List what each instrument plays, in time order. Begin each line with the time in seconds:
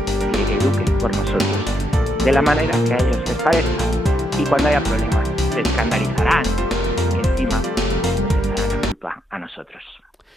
Already playing: analog synth pad A#2 D3 G3 D4 G4, fm electric piano G4, soft synth lead G4
0.07 analog synth bass G1, electric grand piano G3 A#3 D4 A#4, synth arpeggio sound A#3, open hi-hat
0.21 electric grand piano G3 A#3 D4 A#4, synth arpeggio sound D4, closed hi-hat
0.34 analog synth bass G1, electric grand piano G3 A#3 D4 D5, fm electric piano F4, soft synth lead F4, synth arpeggio sound G4, snare, closed hi-hat
0.47 synth arpeggio sound D3, closed hi-hat
0.60 analog synth bass G2, electric grand piano G3 A#3 D4 A4, synth arpeggio sound A#3, open hi-hat
0.74 synth arpeggio sound G3, closed hi-hat
0.87 analog synth bass G1, synth arpeggio sound D3, electric grand piano G3 A#3 D4 A#4, soft synth lead G4, fm electric piano G4, kick, closed hi-hat
1.00 synth arpeggio sound G3, closed hi-hat
1.13 analog synth bass G1, synth arpeggio sound A#3, open hi-hat
1.26 synth arpeggio sound D3, electric grand piano G3 A#3 D4 C5, closed hi-hat
1.40 analog synth bass G2, synth arpeggio sound G3, snare, closed hi-hat
1.53 electric grand piano G3 A#3 D4 A4, synth arpeggio sound D4, closed hi-hat
1.66 analog synth bass G1, electric grand piano G3 A#3 D4 D5, synth arpeggio sound D4, open hi-hat
1.80 synth arpeggio sound D3, closed hi-hat
1.93 analog synth bass A#1, synth arpeggio sound D3, analog synth pad F3 A#3 F4, electric grand piano A#3 F4 A4 D5, soft synth lead A4, fm electric piano A4, kick, closed hi-hat
2.06 synth arpeggio sound F3, closed hi-hat
2.20 analog synth bass A#1, synth arpeggio sound A3, electric grand piano A#3 F4 A4 D5, open hi-hat
2.33 synth arpeggio sound A#3, electric grand piano A#3 F4 A4 D5, closed hi-hat
2.46 analog synth bass A#1, electric grand piano A#3 F4 A4 G5, synth arpeggio sound D4, soft synth lead A#4, fm electric piano A#4, snare, closed hi-hat
2.60 synth arpeggio sound D3, closed hi-hat
2.73 analog synth bass A#2, synth arpeggio sound A3, electric grand piano A#3 F4 A4 C5, open hi-hat
2.86 synth arpeggio sound F3, closed hi-hat
2.99 analog synth bass A#1, synth arpeggio sound D3, electric grand piano A#3 F4 A4 D5, soft synth lead C5, fm electric piano C5, kick, closed hi-hat
3.12 synth arpeggio sound F3, closed hi-hat
3.26 analog synth bass A#1, synth arpeggio sound A3, soft synth lead A#4, fm electric piano A#4, open hi-hat
3.39 electric grand piano A#3 F4 A4 F5, synth arpeggio sound A#3, closed hi-hat
3.52 analog synth bass A#1, synth arpeggio sound D4, soft synth lead A4, fm electric piano A4, snare, closed hi-hat
3.66 synth arpeggio sound D3, electric grand piano A#3 F4 A4 C5, closed hi-hat
3.79 analog synth bass A#1, synth arpeggio sound A3, electric grand piano A#3 F4 A4 G5, open hi-hat
3.92 synth arpeggio sound F3, closed hi-hat
4.05 analog synth bass C2, analog synth pad C3 E3 G3 D4 G4, electric grand piano G3 D4 E4 C5, soft synth lead G4, fm electric piano G4, kick, closed hi-hat
4.19 synth arpeggio sound E3, closed hi-hat
4.32 analog synth bass C2, electric grand piano G3 D4 E4 C5, synth arpeggio sound G3, open hi-hat
4.45 electric grand piano G3 D4 E4 C5, synth arpeggio sound C4, closed hi-hat
4.59 analog synth bass C2, electric grand piano G3 D4 E4 E5, synth arpeggio sound D4, soft synth lead E4, fm electric piano E4, snare, closed hi-hat
4.72 synth arpeggio sound D3, closed hi-hat
4.85 analog synth bass G1, synth arpeggio sound G3, electric grand piano G3 D4 E4 A#4, open hi-hat
4.98 synth arpeggio sound E3, closed hi-hat
5.12 analog synth bass C2, synth arpeggio sound D3, electric grand piano G3 D4 E4 C5, soft synth lead G4, fm electric piano G4, kick, closed hi-hat
5.25 synth arpeggio sound E3, closed hi-hat
5.38 analog synth bass C2, synth arpeggio sound G3, open hi-hat
5.51 electric grand piano G3 D4 E4 D5, synth arpeggio sound C4, closed hi-hat
5.65 analog synth bass C2, synth arpeggio sound D4, snare, closed hi-hat
5.78 synth arpeggio sound D3, electric grand piano G3 D4 E4 A#4, closed hi-hat
5.91 analog synth bass C2, electric grand piano G3 D4 E4 E5, synth arpeggio sound G3, open hi-hat
6.05 synth arpeggio sound E3, closed hi-hat
6.18 analog synth bass F1, synth arpeggio sound F3, analog synth pad F3 F4 G4, electric grand piano G3 C4 F4 C5, soft synth lead A4, fm electric piano A4, kick, closed hi-hat
6.31 synth arpeggio sound G3, closed hi-hat
6.44 analog synth bass F1, electric grand piano G3 C4 F4 C5, synth arpeggio sound C4, open hi-hat
6.58 electric grand piano G3 C4 F4 C5, synth arpeggio sound F4, closed hi-hat
6.70 analog synth bass F1, electric grand piano G3, synth arpeggio sound G4, soft synth lead A#4, fm electric piano A#4, snare, closed hi-hat
6.84 synth arpeggio sound F3, closed hi-hat
6.98 analog synth bass F2, electric grand piano G3 C4 F4 A#4, synth arpeggio sound C4, open hi-hat
7.11 synth arpeggio sound G3, closed hi-hat
7.24 analog synth bass F1, synth arpeggio sound F3, electric grand piano G3 C4 F4 C5, soft synth lead C5, fm electric piano C5, kick, closed hi-hat
7.37 synth arpeggio sound G3, closed hi-hat
7.50 analog synth bass F1, synth arpeggio sound C4, soft synth lead A4, fm electric piano A4, open hi-hat
7.64 electric grand piano G3 C4 F4 D5, synth arpeggio sound F4, closed hi-hat
7.77 analog synth bass F1, synth arpeggio sound G4, snare, closed hi-hat
7.90 synth arpeggio sound F3, electric grand piano G3 C4 F4 A#4, closed hi-hat
8.03 analog synth bass F1, electric grand piano G3 C4 F4 F5, synth arpeggio sound C4, soft synth lead A#4, fm electric piano A#4, open hi-hat
8.17 synth arpeggio sound G3, closed hi-hat
8.30 analog synth bass G1, analog synth pad A#2 D3 G3 D4, synth arpeggio sound D3, electric grand piano G3 A#3 D4 A#4, kick, closed hi-hat
8.44 synth arpeggio sound G3, closed hi-hat
8.57 analog synth bass G1, electric grand piano G3 A#3 D4 A#4, synth arpeggio sound A#3, open hi-hat
8.70 electric grand piano G3 A#3 D4 A#4, synth arpeggio sound D4, closed hi-hat
8.83 analog synth bass G1, electric grand piano G3 A#3 D4 D5, synth arpeggio sound G4, snare, closed hi-hat